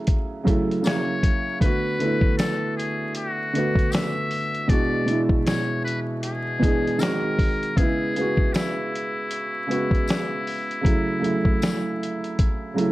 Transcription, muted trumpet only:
0.86 C#5
1.61 B4
2.38 A4
2.77 G#4
3.16 F#4
3.93 E5
4.70 D5
5.46 C#5
5.85 B4
6.23 G#4
7.00 A#4
7.78 G#4
8.54 E4

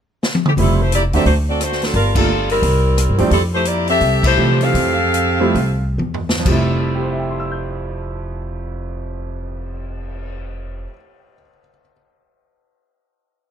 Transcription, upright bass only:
0.57 F1
1.13 D#2
1.26 D2
1.94 G1
2.62 C2
3.09 G2
3.20 E2
3.31 F2
4.01 C2
4.37 C3
4.74 F2
5.55 C2
5.98 E2
6.46 F1

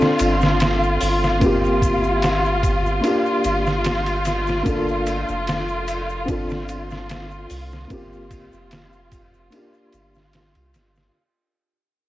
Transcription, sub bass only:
0.21 G1
1.02 G1
3.45 G1
4.66 G1
5.29 F1
6.29 G1
7.50 C2
7.91 G1
8.53 F1
9.94 G1
10.56 C2
10.74 G1

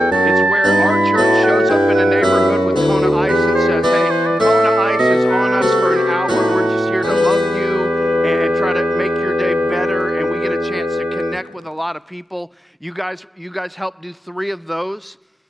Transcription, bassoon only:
Already playing: E2
0.11 F#2
0.64 G2
1.17 A2
1.70 G2
2.22 F#2
2.74 D2
3.27 E2
3.83 E3
4.40 A2
4.99 B2
5.61 C3
6.29 A2
7.03 E2

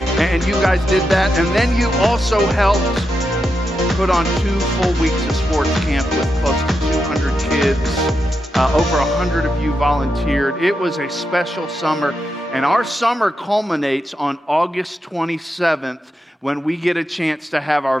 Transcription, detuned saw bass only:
0.06 C2
0.53 C2
0.88 C2
1.23 C2
1.58 A#1
1.92 A#1
2.39 A#1
2.74 A#1
3.09 A#1
3.44 A#1
3.79 A#1
4.25 A#1
4.60 A#1
4.95 A#1
5.30 D#2
5.64 D#2
6.11 D#2
6.46 D#2
6.81 D#2
7.16 D#2
7.51 D#2
7.97 D#2
8.67 D#2
8.79 A#1

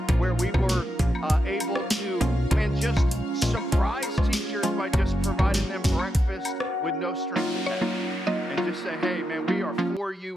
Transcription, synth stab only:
0.09 F3 A#3 C#4 F4
0.54 F3 A#3 C#4 F4
0.99 F3 A#3 C#4 F4
2.21 F3 A#3 C#4 F4
2.51 F3 G#3 C#4 F4
2.97 F3 G#3 C#4 F4
3.42 F3 G#3 C#4 F4
3.72 F3 G#3 C#4 F4
4.18 F3 G#3 C#4 F4
4.63 F3 G#3 C#4 F4
4.93 F#3 A#3 C#4 F#4
5.39 F#3 A#3 C#4 F#4
5.84 F#3 A#3 C#4 F#4
7.36 F#3 A#3 D#4 F4
7.81 F#3 A#3 D#4 F4
8.27 F#3 A#3 D#4 F4
8.57 F#3 A#3 D#4 F4
9.02 F#3 A#3 D#4 F4
9.48 F#3 A#3 D#4 F4
9.78 F3 A#3 C#4 F4

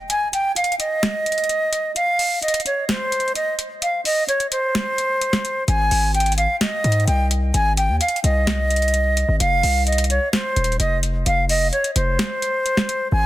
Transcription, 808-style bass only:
5.68 G#1
5.91 G#1
6.84 G#2
7.08 C2
7.54 G#1
7.89 D#2
8.24 C2
9.28 G#1
9.40 F1
9.63 C2
10.56 D#1
10.80 F1
11.26 F1
11.96 F1
13.12 G#1

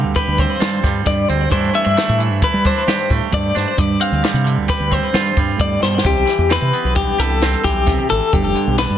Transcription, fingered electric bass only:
0.04 D2
0.28 D2
0.61 G3
0.84 G2
1.06 G2
1.29 D2
1.52 G2
1.86 G2
2.09 A2
2.31 G2
2.54 G3
2.88 G3
3.10 A2
3.33 G2
3.56 G2
3.78 G2
4.12 D2
4.34 C3
4.58 D2
4.80 D2
5.14 G3
5.37 G2
5.60 G2
5.82 G2
6.05 C2
6.16 B1
6.38 E2
6.62 C3
6.84 B1
7.19 C2
7.64 B1
8.11 G#1
8.33 G1
8.44 F1
8.67 B1
8.90 G2

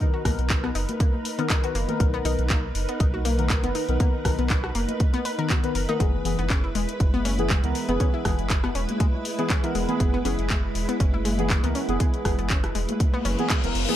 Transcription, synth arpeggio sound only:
0.00 D#4
0.14 F#4
0.25 A#3
0.64 B3
0.75 D#4
1.00 A#3
1.39 B3
1.50 D#4
1.64 F#4
1.75 A#3
2.14 B3
2.25 D#4
2.50 A#3
2.89 B3
3.00 D#4
3.14 F#4
3.25 A#3
3.64 B3
3.75 D#4
4.00 A#3
4.39 B3
4.50 D#4
4.64 F#4
4.75 A#3
5.14 B3
5.25 B4
5.39 A#4
5.50 F#4
5.75 A#4
5.89 D#4
6.00 G#3
6.39 B3
6.50 C#4
6.64 E4
6.75 G#3
7.14 B3
7.25 C#4
7.50 G#3
7.89 B3
8.00 C#4
8.14 E4
8.25 G#3
8.64 B3
8.75 C#4
9.00 G#3
9.39 B3
9.50 C#4
9.64 E4
9.75 G#3
10.14 B3
10.25 C#4
10.50 G#3
10.89 B3
11.00 C#4
11.14 E4
11.25 G#3
11.64 B3
11.75 C#4
12.00 G#3
12.39 B3
12.50 C#4
12.64 E4
12.75 G#3
13.14 B3
13.25 C#4
13.50 G#3
13.89 B3

